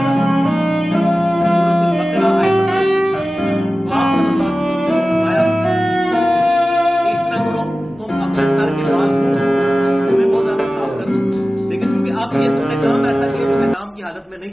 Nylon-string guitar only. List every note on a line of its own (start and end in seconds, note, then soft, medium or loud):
0.00 0.38 F2 soft
0.00 0.12 D#3 medium
0.00 0.12 A3 medium
0.00 0.12 C#4 medium
0.16 0.87 F3 medium
0.16 0.87 G#3 soft
0.16 0.87 C#4 medium
0.41 1.38 A#2 soft
0.91 1.36 F3 medium
0.91 1.36 G#3 soft
0.91 1.37 C#4 medium
1.40 2.37 F2 soft
1.40 1.90 F3 soft
1.40 1.89 G#3 soft
1.40 1.90 C#4 soft
2.14 3.10 G3 medium
2.14 3.10 C#4 medium
2.14 3.10 F4 medium
2.39 3.36 A2 soft
3.37 4.35 A2 soft
3.37 3.87 G3 soft
3.37 3.87 C#4 soft
3.37 3.87 F4 medium
4.12 4.83 F#3 medium
4.12 4.83 B3 medium
4.12 4.83 E4 medium
4.37 5.34 D3 medium
4.86 5.32 F#3 medium
4.86 5.33 B3 medium
4.86 5.33 E4 medium
5.37 6.33 A2 soft
5.37 6.07 F#3 soft
5.37 6.07 B3 soft
5.37 6.07 E4 soft
6.11 7.06 B3 medium
6.11 7.06 F4 soft
6.11 7.07 A#4 medium
6.36 7.33 C#3 medium
7.35 8.32 G#2 soft
7.35 7.84 B3 soft
7.35 7.85 F4 soft
7.35 7.85 A#4 soft
8.08 8.79 F#3 medium
8.08 8.80 C#4 medium
8.08 8.80 F4 medium
8.34 9.31 D#3 soft
8.83 9.54 F#3 soft
8.83 9.54 C#4 soft
8.83 9.54 F4 medium
9.32 10.30 A#2 soft
9.57 10.04 F#3 medium
9.57 10.04 C#4 soft
9.57 10.04 F4 medium
10.08 11.03 B3 medium
10.08 11.03 D4 medium
10.08 11.03 G4 medium
10.33 11.06 E3 soft
11.07 11.77 G3 soft
11.07 11.78 B3 medium
11.07 11.78 C#4 medium
11.31 12.28 A2 soft
11.81 12.14 G3 soft
11.81 12.13 B3 soft
11.81 12.14 C#4 medium
12.30 13.28 B2 soft
12.30 12.76 D#3 soft
12.30 12.77 A#3 soft
12.30 12.77 C#4 medium
12.81 13.52 D#3 medium
12.81 13.52 A#3 medium
12.81 13.52 C#4 medium
13.30 13.74 F#2 soft
13.55 13.74 D#3 medium
13.55 13.74 A#3 medium
13.55 13.74 C#4 medium